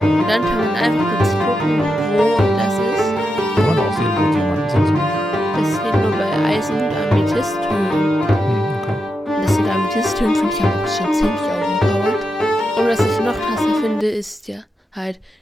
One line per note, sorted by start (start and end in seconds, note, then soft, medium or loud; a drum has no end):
0.01 4.77 G2 medium
0.01 4.77 D3 medium
0.01 0.20 D#3 medium
0.01 0.21 D#4 medium
0.01 0.22 D#4 medium
0.01 frame drum medium
0.20 0.41 F3 medium
0.20 0.60 F4 medium
0.20 0.40 F4 medium
0.20 frame drum soft
0.41 0.62 F3 medium
0.41 0.59 F4 medium
0.59 0.80 G3 medium
0.59 0.80 G4 medium
0.59 0.81 G4 medium
0.59 frame drum medium
0.80 0.98 D#3 medium
0.80 1.03 D#4 medium
0.80 1.01 D#4 medium
0.99 1.20 F3 medium
0.99 1.20 F4 medium
0.99 1.23 F4 medium
0.99 frame drum soft
1.20 1.40 G3 medium
1.20 1.40 G4 medium
1.20 1.42 G4 medium
1.20 frame drum medium
1.40 1.60 F3 medium
1.40 1.60 F4 medium
1.40 1.61 F4 medium
1.60 1.97 D#3 medium
1.60 1.79 D#4 medium
1.78 1.98 D4 medium
1.78 frame drum medium
1.98 2.19 D3 medium
1.98 2.19 D4 medium
1.98 2.17 D4 medium
2.18 2.38 A#3 medium
2.18 2.37 A#4 medium
2.18 2.39 A#4 medium
2.18 frame drum soft
2.38 2.57 G3 medium
2.38 2.56 G4 medium
2.38 2.60 G4 medium
2.38 frame drum medium
2.57 2.77 G3 medium
2.57 2.76 G4 medium
2.57 2.98 G4 loud
2.78 2.92 G3 medium
2.78 3.14 G4 medium
2.92 2.97 A#3 medium
2.97 3.16 A3 medium
2.97 3.18 A4 medium
2.97 frame drum medium
3.17 3.37 A#3 medium
3.17 3.58 A#4 medium
3.17 3.38 A#4 medium
3.38 3.57 G3 medium
3.38 3.57 G4 medium
3.38 frame drum soft
3.57 3.77 A3 medium
3.57 3.79 A4 medium
3.57 3.77 A4 medium
3.57 frame drum medium
3.77 3.97 G3 medium
3.77 3.95 G4 medium
3.77 3.96 G4 medium
3.95 4.17 F3 medium
3.95 4.16 F4 medium
3.95 4.33 F4 medium
3.95 frame drum soft
4.16 4.35 D#3 medium
4.16 4.36 D#4 medium
4.16 frame drum medium
4.35 4.55 D3 medium
4.35 4.54 D4 medium
4.35 4.55 D4 medium
4.35 frame drum soft
4.55 4.74 D3 medium
4.55 4.61 D4 medium
4.55 4.75 D4 medium
4.71 4.95 D#3 medium
4.71 4.94 D#4 medium
4.71 4.77 F4 medium
4.75 9.46 G2 medium
4.75 9.46 D3 medium
4.75 4.95 D#4 medium
4.75 frame drum medium
4.94 5.12 F3 medium
4.94 5.33 F4 medium
4.94 5.55 F4 medium
4.94 frame drum soft
5.13 5.32 F3 medium
5.33 5.54 G3 medium
5.33 5.54 G4 medium
5.33 frame drum medium
5.54 5.72 D#3 medium
5.54 5.76 D#4 medium
5.54 5.74 D#4 medium
5.72 5.93 F3 medium
5.72 5.94 F4 medium
5.72 5.96 F4 medium
5.72 frame drum soft
5.92 6.13 G3 medium
5.92 6.12 G4 medium
5.92 6.15 G4 medium
5.92 frame drum medium
6.12 6.31 F3 medium
6.12 6.34 F4 medium
6.12 6.33 F4 medium
6.12 frame drum soft
6.32 6.52 D#3 medium
6.32 6.67 D#4 medium
6.32 6.52 D#4 medium
6.52 6.71 D3 medium
6.52 6.71 D4 medium
6.52 frame drum medium
6.67 6.91 D4 medium
6.67 6.73 D#4 soft
6.72 6.89 D3 medium
6.72 6.91 D4 medium
6.90 7.11 D3 medium
6.90 7.11 D4 medium
6.90 7.10 D4 medium
6.90 frame drum soft
7.10 7.31 D#3 medium
7.10 7.33 D#4 medium
7.10 7.32 D#4 medium
7.10 frame drum medium
7.31 7.72 F3 medium
7.31 7.92 F4 medium
7.31 7.71 F4 medium
7.31 frame drum soft
7.70 7.91 G3 medium
7.70 7.90 G4 medium
7.70 frame drum medium
7.90 8.21 D#3 medium
7.90 8.19 D#4 medium
7.90 8.21 D#4 medium
8.10 frame drum soft
8.20 8.31 F3 medium
8.20 8.28 F4 medium
8.20 8.30 F4 medium
8.29 9.06 G3 medium
8.29 9.04 G4 medium
8.29 frame drum medium
8.49 frame drum soft
8.69 frame drum soft
8.89 frame drum medium
9.08 frame drum soft
9.27 9.46 D4 medium
9.27 9.48 D4 medium
9.27 frame drum soft
9.46 14.01 G2 medium
9.46 14.01 D3 medium
9.46 9.58 D#4 medium
9.46 9.66 D#4 medium
9.46 frame drum medium
9.58 9.66 G4 medium
9.65 10.05 F4 loud
9.65 10.21 F4 medium
10.04 10.25 G4 medium
10.04 frame drum medium
10.25 10.44 D#4 medium
10.25 10.43 D#4 medium
10.44 10.66 F4 medium
10.44 10.65 F4 loud
10.44 frame drum soft
10.63 10.86 G4 medium
10.63 10.84 G4 medium
10.63 frame drum medium
10.83 11.04 F4 medium
10.83 11.05 F4 medium
10.83 frame drum soft
11.04 11.44 D#4 medium
11.04 11.23 D#4 medium
11.23 11.43 D4 medium
11.23 frame drum medium
11.42 11.65 D4 medium
11.42 11.62 D4 medium
11.62 11.81 A#4 loud
11.62 11.81 A#4 medium
11.62 frame drum soft
11.81 12.00 G4 medium
11.81 12.01 G4 medium
11.81 frame drum medium
12.01 12.07 G4 loud
12.01 12.14 G4 medium
12.01 frame drum soft
12.06 12.14 A4 medium
12.14 12.41 G4 loud
12.14 12.41 G4 medium
12.40 12.60 A4 medium
12.40 12.60 A4 loud
12.40 frame drum medium
12.59 12.80 A#4 medium
12.79 12.99 G4 medium
12.79 12.99 G4 loud
12.79 frame drum soft
12.99 13.19 A4 medium
12.99 13.17 A4 medium
12.99 frame drum medium
13.18 13.36 G4 medium
13.18 13.38 G4 medium
13.38 13.56 F4 medium
13.38 13.58 F4 medium
13.38 frame drum soft
13.57 13.77 D#4 medium
13.57 13.78 D#4 medium
13.57 frame drum medium
13.76 13.95 D4 medium
13.95 14.01 D4 medium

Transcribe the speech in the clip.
Und dann kann man einfach kurz gucken, wo das ist. kann man da auch sehen, wo Diamanten sind zum Beispiel? Das steht nur bei Eisen- und Amethysthöhlen. Hm, okay. Das mit Amethysthöhlen finde ich aber auch schon ziemlich overpowered. Und was ich noch krasser finde, ist ja halt,